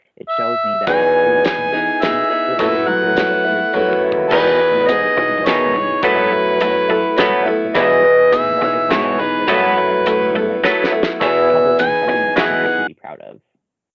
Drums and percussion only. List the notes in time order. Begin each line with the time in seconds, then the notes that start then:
0.87 kick, closed hi-hat
1.45 snare, closed hi-hat
2.02 snare, closed hi-hat
2.59 kick, closed hi-hat
3.17 snare, closed hi-hat
3.74 kick
3.93 kick
4.12 kick
4.31 kick, crash
4.89 closed hi-hat
5.46 snare, closed hi-hat
6.03 kick, closed hi-hat
6.60 closed hi-hat
7.18 snare, closed hi-hat
7.75 kick, closed hi-hat
8.33 closed hi-hat
8.91 snare, closed hi-hat
9.48 kick, closed hi-hat
10.06 closed hi-hat
10.64 snare
10.84 snare
11.03 snare
11.21 kick, closed hi-hat
11.79 closed hi-hat
12.36 snare, closed hi-hat